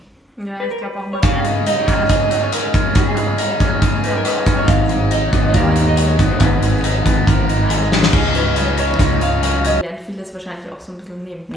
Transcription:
0.60 0.70 B4 medium
0.71 0.82 A#4 medium
0.82 1.14 B4 medium
1.13 1.22 C#5 medium
1.23 2.31 C#3 medium
1.23 1.63 F5 medium
1.23 kick medium
1.23 closed hi-hat medium
1.45 2.52 G#3 medium
1.45 closed hi-hat soft
1.66 2.30 D#4 medium
1.66 2.08 D#5 medium
1.66 closed hi-hat medium
1.88 2.74 C#4 medium
1.88 kick medium
1.88 closed hi-hat soft
2.09 3.82 G#4 medium
2.09 2.43 D#5 medium
2.09 kick medium
2.09 closed hi-hat medium
2.30 3.38 D#4 medium
2.30 closed hi-hat medium
2.44 2.54 C#5 medium
2.52 3.17 G#3 medium
2.52 2.98 A#4 medium
2.52 closed hi-hat medium
2.74 3.59 C#4 medium
2.74 kick medium
2.74 closed hi-hat medium
2.95 4.03 C#3 medium
2.95 4.01 G#4 medium
2.95 kick medium
2.95 closed hi-hat medium
3.17 4.24 G#3 medium
3.17 closed hi-hat soft
3.38 4.04 D#4 medium
3.38 closed hi-hat medium
3.60 4.45 C#4 medium
3.60 kick medium
3.60 closed hi-hat soft
3.82 5.54 G#4 medium
3.82 kick medium
3.82 closed hi-hat medium
4.04 5.11 D#4 soft
4.04 4.16 B4 medium
4.04 closed hi-hat soft
4.16 4.25 A#4 medium
4.25 4.89 G#3 medium
4.25 4.55 B4 medium
4.25 closed hi-hat medium
4.46 4.68 C#4 medium
4.46 kick medium
4.46 closed hi-hat medium
4.58 4.69 C#5 medium
4.68 5.29 G#1 medium
4.68 5.76 G#2 medium
4.68 5.09 F5 medium
4.68 kick medium
4.68 closed hi-hat medium
4.89 5.97 G#3 medium
4.89 closed hi-hat soft
5.11 5.76 D#4 medium
5.11 5.55 D#5 medium
5.11 closed hi-hat medium
5.32 5.56 G#1 medium
5.32 6.18 B3 medium
5.32 kick medium
5.32 closed hi-hat soft
5.54 6.15 D#2 medium
5.54 6.62 A#4 medium
5.54 5.85 F5 medium
5.54 kick medium
5.54 closed hi-hat medium
5.76 6.83 D#4 medium
5.76 closed hi-hat medium
5.89 6.00 D#5 medium
5.97 6.61 G#3 medium
5.97 6.42 C#5 medium
5.97 closed hi-hat medium
6.19 6.29 G#1 medium
6.19 7.04 B3 medium
6.19 kick medium
6.19 closed hi-hat medium
6.40 6.60 G#1 medium
6.40 7.48 G#2 medium
6.40 7.67 B4 medium
6.40 kick medium
6.40 closed hi-hat medium
6.62 7.02 G#1 medium
6.62 7.69 G#3 medium
6.62 closed hi-hat soft
6.84 7.47 D#4 medium
6.84 closed hi-hat medium
7.05 7.25 G#1 medium
7.05 7.90 B3 medium
7.05 kick medium
7.05 closed hi-hat medium
7.27 8.09 G#1 medium
7.27 8.13 A#4 medium
7.27 kick medium
7.27 closed hi-hat medium
7.48 8.13 D#4 medium
7.48 closed hi-hat soft
7.70 8.12 G#3 medium
7.70 closed hi-hat medium
7.91 8.13 B3 medium
7.91 snare soft
8.03 snare medium
8.12 8.95 C#2 medium
8.12 8.55 C#3 medium
8.12 8.36 G#3 medium
8.12 8.35 C#4 medium
8.12 8.34 D#4 medium
8.12 8.35 G#4 medium
8.12 kick medium
8.12 crash medium
8.34 8.56 G#3 soft
8.34 8.57 C#4 medium
8.34 8.57 D#4 medium
8.34 8.80 B4 medium
8.34 closed hi-hat soft
8.55 8.79 C#3 medium
8.55 8.79 G#3 medium
8.55 8.78 C#4 medium
8.55 8.77 D#4 medium
8.55 closed hi-hat medium
8.77 8.98 C#3 medium
8.77 9.00 G#3 medium
8.77 9.00 C#4 medium
8.77 9.01 D#4 medium
8.77 9.23 C#5 medium
8.77 closed hi-hat medium
8.99 9.81 C#2 medium
8.99 9.21 C#3 medium
8.99 9.21 G#3 medium
8.99 9.20 C#4 medium
8.99 9.20 D#4 medium
8.99 kick medium
8.99 closed hi-hat medium
9.20 9.40 C#3 medium
9.20 9.42 G#3 medium
9.20 9.42 C#4 medium
9.20 9.43 D#4 medium
9.20 9.66 F5 medium
9.20 closed hi-hat medium
9.41 9.81 C#3 medium
9.41 9.66 G#3 medium
9.41 9.64 C#4 medium
9.41 9.63 D#4 medium
9.41 closed hi-hat medium
9.64 9.81 G#3 soft
9.64 9.81 C#4 medium
9.64 9.81 D#4 medium
9.64 9.81 D#5 medium
9.64 closed hi-hat medium

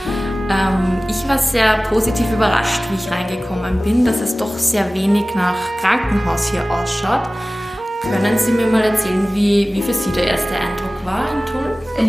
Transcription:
0.00 0.10 F#4 medium
0.05 2.01 F1 medium
0.05 2.03 G#3 soft
0.05 2.05 B3 soft
0.05 2.05 D#4 soft
0.05 2.05 F4 soft
0.05 0.78 G#4 medium
0.76 1.38 F4 medium
1.76 3.70 F4 medium
2.05 3.33 A#1 medium
2.05 4.03 G#3 soft
2.05 4.04 B3 soft
2.05 4.05 D4 soft
2.10 4.06 F4 soft
3.06 3.52 D5 soft
3.31 3.73 B4 soft
3.38 3.68 B1 soft
3.55 3.85 A#4 soft
3.71 4.02 D2 medium
3.80 4.14 G#4 soft
4.05 5.99 D#2 medium
4.05 8.05 A#3 soft
4.05 8.05 C#4 soft
4.05 8.05 D#4 soft
4.05 8.04 F#4 soft
5.08 6.08 A#4 medium
6.03 7.68 A#1 medium
6.03 7.08 G#4 medium
7.06 7.80 F#4 medium
7.73 muted upright bass stroke soft
7.78 8.12 A#4 medium
8.04 10.02 G#1 medium
8.04 12.06 B3 soft
8.04 9.73 C4 soft
8.04 9.77 E4 soft
8.04 12.06 F#4 soft
8.10 8.77 B4 medium
8.80 9.37 G#4 medium
9.75 12.06 C4 soft
9.75 12.06 D4 soft
9.75 12.06 E4 soft
9.81 11.08 G#4 medium
10.08 12.06 E1 medium
11.16 11.79 A4 medium
11.87 12.06 B4 medium

